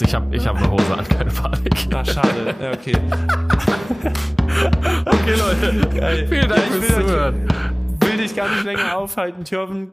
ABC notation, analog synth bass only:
X:1
M:4/4
L:1/16
Q:"Swing 16ths" 1/4=83
K:B
V:1 name="Analog synth bass" clef=bass
C,,4 z B,,, B,,,6 z4 | E,,4 z =D,, D,,2 _E,,4 E,,2 =C,,2 | C,,4 z B,,, B,,,6 z4 |]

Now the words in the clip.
Ich habe ich hab eine Hose an, keine Panik. Ach, schade. Ja, okay. Okay, Leute. Geil. Vielen Dank ja, fürs Zuhören. Euch, will dich gar nicht länger aufhalten, Thorben.